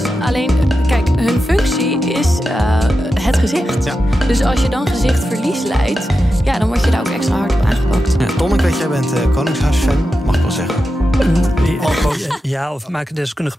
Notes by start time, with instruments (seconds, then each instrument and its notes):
Already playing: ambient pad C3 G3 D#4
0.05 synth pluck F3, cross-stick, closed hi-hat, cabasa
0.19 synth pluck F3
0.27 synth pluck C4, kick, closed hi-hat
0.49 analog synth bass C2, synth pluck F3, cross-stick, closed hi-hat
0.63 synth pluck C4, kick
0.65 kick
0.67 kick
0.69 synth pluck F3, kick, cross-stick
0.85 closed hi-hat
0.93 synth pluck F4, cross-stick, cabasa
1.06 analog synth bass D#2, synth pluck C3, closed hi-hat
1.15 ambient pad F3, kick
1.28 synth pluck F3, cross-stick, closed hi-hat
1.37 synth pluck F3, kick
1.50 analog synth bass C2, synth pluck F3
1.59 analog synth bass G1, synth pluck C4, cross-stick, closed hi-hat
1.72 cross-stick
1.80 synth pluck F3, closed hi-hat, cabasa
1.94 synth pluck C4
2.02 synth pluck F3, closed hi-hat
2.16 cross-stick, cabasa
2.24 analog synth bass D#2, synth pluck F4
2.38 synth pluck C3
2.42 closed hi-hat
2.46 cross-stick
2.60 analog synth bass C2, synth pluck F3, kick, closed hi-hat
2.68 analog synth bass D#2, synth pluck F3
2.82 analog synth bass C2, synth pluck F3, closed hi-hat, cabasa
2.90 analog synth bass G1, ambient pad G3 D4 A#4, synth pluck C4, kick, cross-stick
3.12 synth pluck F3, kick, closed hi-hat
3.25 analog synth bass G1, synth pluck C4
3.34 analog synth bass D2, synth pluck F3, cross-stick, closed hi-hat
3.56 synth pluck F4, closed hi-hat, cabasa
3.69 synth pluck C3, cross-stick
3.77 kick
3.91 synth pluck F3, closed hi-hat
3.99 analog synth bass G1, synth pluck F3
4.13 synth pluck F3, kick, cross-stick, closed hi-hat
4.21 synth pluck C4, cross-stick
4.35 closed hi-hat
4.43 synth pluck F3, cabasa
4.57 analog synth bass A#1, synth pluck C4, cross-stick
4.65 synth pluck F3, kick, closed hi-hat
4.87 synth pluck F4, kick, cross-stick, closed hi-hat
5.01 analog synth bass G1, synth pluck C3
5.09 analog synth bass D2, cross-stick, closed hi-hat
5.23 synth pluck F3
5.31 synth pluck F3, cabasa
5.35 cabasa
5.38 cabasa
5.44 synth pluck F3, closed hi-hat, cabasa
5.50 synth pluck C4, cabasa
5.66 closed hi-hat, cabasa
5.75 analog synth bass A#1, synth pluck C3, cross-stick
5.88 synth pluck G3, closed hi-hat
5.96 synth pluck F3, cross-stick
6.10 analog synth bass G1, kick, cross-stick
6.12 kick
6.14 kick
6.16 synth pluck F3, kick
6.18 analog synth bass A#1, kick, closed hi-hat
6.22 kick
6.25 kick
6.29 analog synth bass G1, synth pluck F3, kick, cabasa
6.34 cabasa
6.36 cabasa
6.38 analog synth bass G#1, ambient pad G#3 D#4 G4, kick, cabasa
6.54 synth pluck F3, closed hi-hat
6.62 synth pluck F3, kick
6.76 analog synth bass G#1, synth pluck F3, cross-stick, closed hi-hat
6.84 analog synth bass D#2, synth pluck C4, cross-stick
7.06 synth pluck F3, cross-stick, closed hi-hat, cabasa
7.20 synth pluck C4
7.28 synth pluck F3, kick, closed hi-hat
7.41 synth pluck F3
7.50 analog synth bass G#1, synth pluck F4, cross-stick, closed hi-hat
7.63 synth pluck C3, kick
7.72 cross-stick
7.85 synth pluck F3
7.94 synth pluck F3, cross-stick, cabasa
8.07 analog synth bass C2, synth pluck F3, closed hi-hat
8.15 synth pluck C4, kick
8.29 cross-stick, closed hi-hat
8.37 synth pluck F3, kick
8.51 analog synth bass G#1, synth pluck C4
8.59 analog synth bass D#2, synth pluck F3, cross-stick, closed hi-hat
8.73 synth pluck F3, cross-stick
8.81 synth pluck F4, closed hi-hat, cabasa
8.95 synth pluck C3
9.03 closed hi-hat
9.17 synth pluck F3, cross-stick, cabasa
9.25 analog synth bass C2, synth pluck F3
9.38 synth pluck F3
9.47 synth pluck C4, cross-stick, closed hi-hat
9.60 analog synth bass G#1, kick, closed hi-hat
9.69 analog synth bass C2, synth pluck F3
9.82 analog synth bass G#1, synth pluck C4, closed hi-hat, cabasa
9.91 analog synth bass G#1, synth pluck F3, ambient pad F4, kick, cross-stick
10.04 synth pluck F3
10.12 synth pluck F4, kick, closed hi-hat
10.26 analog synth bass G#1, synth pluck C3
10.34 analog synth bass D#2, cross-stick, closed hi-hat
10.48 synth pluck F3
10.56 synth pluck F3, closed hi-hat, cabasa
10.70 synth pluck F3, cross-stick
10.78 synth pluck C4, kick
10.85 closed hi-hat
11.00 analog synth bass G#1, synth pluck F3
11.14 synth pluck C4, kick, cross-stick, closed hi-hat
11.22 synth pluck F3, cross-stick
11.35 synth pluck F3, closed hi-hat
11.44 synth pluck F4, cabasa
11.57 analog synth bass C2, synth pluck C3, cross-stick
11.66 kick, closed hi-hat
11.79 synth pluck F3
11.88 synth pluck F3, kick, cross-stick, closed hi-hat
11.91 cross-stick
11.94 cross-stick
11.98 analog synth bass G#1, synth pluck F3, cross-stick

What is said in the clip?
Ja. Alleen, kijk, hun functie is het gezicht. Ja. Dus als je dan gezichtverlies leidt... ja, dan word je daar ook extra hard op aangepakt. Ja, Tom, ik weet, jij bent uh, Koningshuis-fan, mag ik wel zeggen. Um, ja, of maken deskundig.